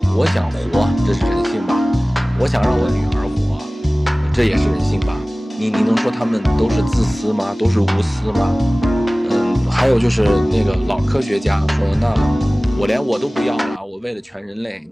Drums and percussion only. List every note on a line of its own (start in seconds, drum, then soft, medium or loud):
0.04 closed hi-hat medium
0.26 clap loud
0.26 closed hi-hat medium
0.51 closed hi-hat soft
0.73 closed hi-hat loud
0.97 closed hi-hat medium
1.21 kick loud
1.21 closed hi-hat medium
1.45 clap soft
1.45 closed hi-hat soft
1.69 closed hi-hat medium
1.93 closed hi-hat medium
2.16 clap loud
2.16 closed hi-hat medium
2.40 closed hi-hat soft
2.63 kick medium
2.63 closed hi-hat loud
2.88 closed hi-hat medium
3.12 kick loud
3.12 closed hi-hat medium
3.36 closed hi-hat soft
3.60 closed hi-hat medium
3.84 closed hi-hat medium
4.06 clap loud
4.06 closed hi-hat medium
4.32 closed hi-hat soft
4.54 kick medium
4.54 closed hi-hat medium
4.80 closed hi-hat medium
5.02 kick loud
5.02 closed hi-hat medium
5.27 closed hi-hat soft
5.50 closed hi-hat medium
5.75 clap soft
5.75 closed hi-hat medium
5.97 clap loud
5.97 closed hi-hat medium
6.21 closed hi-hat soft
6.45 kick loud
6.45 closed hi-hat loud
6.70 closed hi-hat medium
6.93 kick loud
6.93 closed hi-hat medium
7.17 closed hi-hat soft
7.40 closed hi-hat loud
7.65 closed hi-hat medium
7.88 clap loud
7.88 closed hi-hat medium
8.13 closed hi-hat soft
8.35 closed hi-hat medium
8.60 closed hi-hat medium
8.83 kick loud
8.83 closed hi-hat medium
9.07 clap soft
9.07 closed hi-hat soft
9.31 closed hi-hat medium
9.55 closed hi-hat medium
9.78 clap loud
9.78 closed hi-hat medium
10.04 closed hi-hat soft
10.26 kick medium
10.26 closed hi-hat loud
10.51 closed hi-hat medium
10.73 kick loud
10.73 closed hi-hat medium
10.98 closed hi-hat soft
11.21 closed hi-hat loud
11.46 closed hi-hat medium
11.69 clap loud
11.69 closed hi-hat medium
11.94 closed hi-hat soft
12.16 kick medium
12.16 closed hi-hat medium
12.41 closed hi-hat medium
12.64 kick loud
12.64 closed hi-hat medium
12.88 closed hi-hat soft
13.12 closed hi-hat loud
13.37 clap soft
13.37 closed hi-hat medium
13.59 clap loud
13.59 closed hi-hat medium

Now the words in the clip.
我想活，这是人性吧？我想让我女儿活，这也是人性吧？你你能说他们都是自私吗？都是无私吗？嗯，还有就是那个老科学家说，那我连我都不要了，我为了全人类。